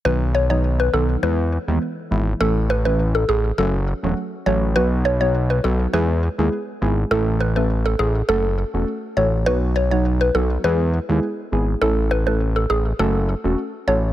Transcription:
<<
  \new Staff \with { instrumentName = "Synth pluck" } { \time 4/4 \key e \major \tempo 4 = 102 b'16 r16 cis''16 cis''16 r16 b'16 a'16 r16 b'8. r4 r16 | a'16 r16 b'16 b'16 r16 a'16 gis'16 r16 a'8. r8. cis''16 r16 | b'16 r16 cis''16 cis''16 r16 b'16 a'16 r16 b'8. r4 r16 | a'16 r16 b'16 b'16 r16 a'16 gis'16 r16 a'8. r8. cis''16 r16 |
b'16 r16 cis''16 cis''16 r16 b'16 a'16 r16 b'8. r4 r16 | a'16 r16 b'16 b'16 r16 a'16 gis'16 r16 a'8. r8. cis''16 r16 | }
  \new Staff \with { instrumentName = "Synth stab" } { \time 4/4 \key e \major <dis fis b dis'>8. <dis fis b dis'>8. <dis fis b dis'>8 <e gis b e'>16 r8 <e gis b e'>16 r8 <e gis b e'>16 r16 | <e a cis' e'>8. <e a cis' e'>16 r4 <fis a cis' fis'>16 r8 <fis a cis' fis'>16 r8 <fis a cis' fis'>16 r16 | <fis b dis' fis'>8. <fis b dis' fis'>8. <fis b dis' fis'>8 <gis b e' gis'>16 r8 <gis b e' gis'>16 r8 <gis b e' gis'>16 r16 | <a cis' e' a'>8. <a cis' e' a'>16 r4 <a cis' fis' a'>16 r8 <a cis' fis' a'>16 r8 <a cis' fis' a'>16 r16 |
<fis b dis' fis'>8. <fis b dis' fis'>8. <fis b dis' fis'>8 <gis b e' gis'>16 r8 <gis b e' gis'>16 r8 <gis b e' gis'>16 r16 | <a cis' e' a'>8. <a cis' e' a'>16 r4 <a cis' fis' a'>16 r8 <a cis' fis' a'>16 r8 <a cis' fis' a'>16 r16 | }
  \new Staff \with { instrumentName = "Analog synth bass" } { \clef bass \time 4/4 \key e \major b,,4. b,,8 e,8. dis,16 r8 gis,,8 | a,,4. a,,8 fis,,8. e,,16 r8 a,,8 | b,,4. b,,8 e,8. dis,16 r8 gis,,8 | a,,4. a,,8 fis,,8. e,,16 r8 a,,8 |
b,,4. b,,8 e,8. dis,16 r8 gis,,8 | a,,4. a,,8 fis,,8. e,,16 r8 a,,8 | }
>>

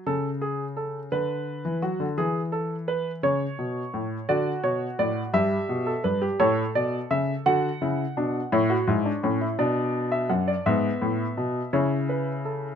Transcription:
<<
  \new Staff \with { instrumentName = "Grand piano" } { \time 6/8 \key a \mixolydian \tempo 4. = 57 << { r2. | r2. | d''8 cis''8 d''8 e''4 b'8 | cis''8 d''8 e''8 fis''4. |
cis''4. d''8. e''16 fis''16 d''16 | e''4. cis''8 b'8 a'8 | } \\ { a'8 gis'8 a'8 b'4 fis'8 | gis'8 a'8 b'8 cis''4. | fis'4. g'8. a'16 r16 g'16 | a'4. fis'8 e'8 d'8 |
e'16 fis'16 e'16 d'16 cis'16 e'16 d'4. | b4. e'4. | } >> }
  \new Staff \with { instrumentName = "Grand piano" } { \clef bass \time 6/8 \key a \mixolydian cis4. d8. e16 fis16 d16 | e4. cis8 b,8 a,8 | d8 b,8 a,8 g,8 b,8 g,8 | a,8 b,8 cis8 d8 cis8 b,8 |
a,8 gis,8 a,8 b,4 fis,8 | gis,8 a,8 b,8 cis4. | }
>>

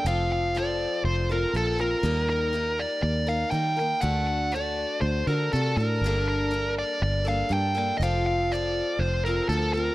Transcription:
<<
  \new Staff \with { instrumentName = "Lead electric guitar" } { \time 4/4 \key f \mixolydian \tempo 4 = 121 f''8 f''8 d''4 c''8 bes'8 a'8 bes'8~ | bes'8 bes'4 d''8 d''8 f''8 g''8 g''8 | fis''8 fis''8 d''4 c''8 bes'8 a'8 bes'8~ | bes'8 bes'4 d''8 d''8 f''8 g''8 g''16. ees''32 |
f''8 f''8 d''4 c''8 bes'8 a'8 bes'8 | }
  \new Staff \with { instrumentName = "Steel-string acoustic guitar" } { \time 4/4 \key f \mixolydian <f c' f' a'>4 <f c' f' a'>4. <c' f' a'>8 <f c' f' a'>8 <c' f' a'>8 | <ees g bes ees' bes'>4 <g bes ees' bes'>4. <bes ees' bes'>8 <g bes ees' bes'>8 <bes ees' bes'>8 | <d a d' fis' a'>4 <a d' fis' a'>4. <d' fis' a'>8 <a d' fis' a'>8 <d' fis' a'>8 | <g, d g bes d' a'>4 <g bes d' a'>4. <g bes d' a'>8 <g bes d' a'>8 <g bes d' a'>8 |
<f c' f' a'>4 <f c' f' a'>4. <c' f' a'>8 <f c' f' a'>8 <c' f' a'>8 | }
  \new Staff \with { instrumentName = "Fingered electric bass" } { \clef bass \time 4/4 \key f \mixolydian f,,2 f,,4 bes,,4 | ees,2 ees,4 ees4 | d,2 d,8 d8 c8 a,8 | g,,2 g,,4 g,4 |
f,,2 f,,4 d,4 | }
>>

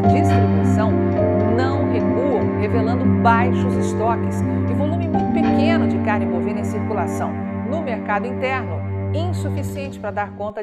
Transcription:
<<
  \new Staff \with { instrumentName = "Felt piano" } { \time 4/4 \key g \minor \tempo 4 = 44 << { f''4 ees''2 r4 | <g, g bes d' a' d'' g''>1 | } \\ { g,16 g16 c'16 f'16 a'16 f'16 c'16 g16 g,16 c'16 g16 f'16 a'16 f'16 c'16 g16 | r1 | } >> }
  \new Staff \with { instrumentName = "Cello section" } { \clef bass \time 4/4 \key g \minor g,1 | g,1 | }
>>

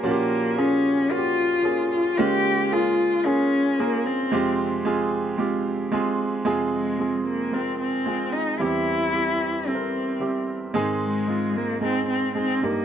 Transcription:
<<
  \new Staff \with { instrumentName = "Grand piano" } { \time 4/4 \key f \minor \tempo 4 = 112 <bes des' f' ges' g'>8. r16 <bes des' f' aes'>8. r16 <bes des' f' ges' g'>8. r16 <bes des' f' aes'>8. r16 | <aes bes des' f'>8. r16 <bes des' f' aes'>8. r16 <bes des' f' aes'>8. r16 <bes des' f' aes'>8. r16 | <aes c' f' g'>8. r16 <aes c' f' aes'>8. r16 <aes c' f' g'>8. r16 <aes c' f' aes'>8. r16 | <aes c' f' aes'>8. r16 <aes c' f' aes'>8. r16 <aes c' f' bes'>8. r16 <aes c' f' aes'>8. r16 |
<g c' e' g'>8. r16 <g c' e' g'>8. r16 <g c' e' a' bes'>8. r16 <g c' e' g'>8. r16 | <aes c' ees' aes'>8. r16 <aes c' ees' f'>8. r16 <aes c' ees' aes'>8. r16 <aes c' ees' aes'>8 <g bes ees' g'>8 | }
  \new Staff \with { instrumentName = "Grand piano" } { \clef bass \time 4/4 \key f \minor <bes, f>1 | des1 | <f, c>1 | <f, c>1 |
<e, e>1 | <aes, ees>2.~ <aes, ees>8 g,8 | }
  \new Staff \with { instrumentName = "Cello" } { \time 4/4 \key f \minor bes4 des'4 f'4. f'8 | g'4 f'4 des'4 bes8 c'8~ | c'8 r2. r8 | r8 aes4 bes8 c'8 c'4 ees'8 |
e'2 c'4. r8 | r8 aes4 bes8 c'8 c'8 c'8 bes8 | }
>>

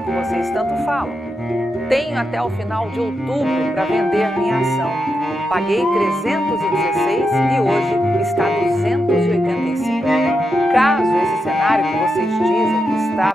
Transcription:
<<
  \new Staff \with { instrumentName = "Flute" } { \time 7/4 \key ees \lydian \tempo 4 = 127 g''4 f''4 ees''1 r4 | ees''4 g''4 bes''4 a''4 bes''4 c'''4 bes''4 | aes''4 g''4 f''1 r4 | ees''8 f''8 g''4 a''4 g''4 a''4 bes''4 a''4 | }
  \new Staff \with { instrumentName = "Felt piano" } { \time 7/4 \key ees \lydian g'8 f'8 g'8 d'8 ees'8 ees'8 f'8 g'8 ees'8 ees'8 g'8 ees'8 c'8 d'8 | c'8 ees'8 f'8 ees'8 f'8 g'8 ees'8 d'8 ees'8 g'8 f'8 ees'8 d'8 ees'8 | g'8 f'8 aes'8 des'8 f'8 f'8 g'8 aes'8 f'8 f'8 aes'8 f'8 c'8 des'8 | c'8 ees'8 f'8 ees'8 f'8 g'8 ees'8 d'8 ees'8 g'8 f'8 ees'8 d'8 ees'8 | }
  \new Staff \with { instrumentName = "Cello" } { \clef bass \time 7/4 \key ees \lydian ees,8 ees,8 r16 d,8 r16 ees,8 r16 bes,8 r16 ees,8. bes,8 r16 g,8 r16 ees8. c8 | ees8 r16 ees8 r16 g8 r16 c8. ees8. ees8 r16 g8. g8. g8 r16 ees16 | ees8 ees8 r16 c8 r16 ees8 r16 aes,8 r16 ees8. aes,8 r16 f8 r16 ees8. bes8 | ees8 r16 ees8 r16 a8 r16 ees8. ees8. ees8 r16 a8. a8. a8 r16 ees16 | }
>>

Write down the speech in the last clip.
que vocês tanto falam. Tenho até o final de outubro para vender minha ação. Paguei 316 e hoje está 285. Caso esse cenário que vocês dizem que está